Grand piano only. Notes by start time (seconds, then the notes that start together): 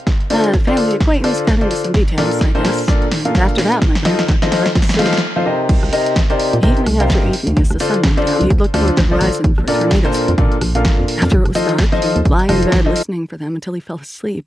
0.30 D3 D4 F4 A4 C5 D5
0.67 D3 D4 F4 A4 C5 D5
1.24 D3 D4 F4 A4 C5 D5
1.61 D3 D4 F4 A4 C5 D5
2.18 A#2 D4 F4 A4 A#4 D5
2.55 A#2 D4 F4 A4 A#4 C5
2.88 A#2 D4 F4 A4 A#4 D5
3.25 A#2 D4 F4 A4 A#4 F5
4.05 F3 D#4 F4 A4 C5 D#5
4.42 F3 D#4 F4 A4 C5 D#5
4.99 F3 D#4 F4 A4 C5 F5
5.36 F3 D#4 F4 A4 C5 F5
5.46 C3 D#4 G4 A#4 C5 D#5
5.93 C3 D#4 G4 A#4 C5 D#5
6.30 C3 D#4 G4 A#4 C5 D5
6.63 C3 D#4 G4 A#4 C5 D#5
7.00 C3 D#4 G4 A#4 C5 F5
7.80 D3 D4 F4 A4 C5 D5
8.17 D3 D4 F4 A4 C5 D5
8.74 D3 D4 F4 A4 C5 D5
9.11 D3 D4 F4 A4 C5 D5
9.68 A#2 D4 F4 A4 A#4 D5
10.05 A#2 D4 F4 A4 A#4 C5
10.38 A#2 D4 F4 A4 A#4 D5
10.75 A#2 D4 F4 A4 A#4 F5
11.55 F3 D#4 F4 A4 C5 D#5
11.92 F3 D#4 F4 A4 C5 D#5
12.49 F3 D#4 F4 A4 C5 D#5
12.86 F3 D#4 F4 A4 C5 D#5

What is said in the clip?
A family acquaintance got into some details, I guess, and after that, my grandpa could hardly sleep. Evening after evening, as the sun went down, he'd look toward the horizon for tornadoes coming. After it was dark, he'd lie in bed listening for them until he fell asleep,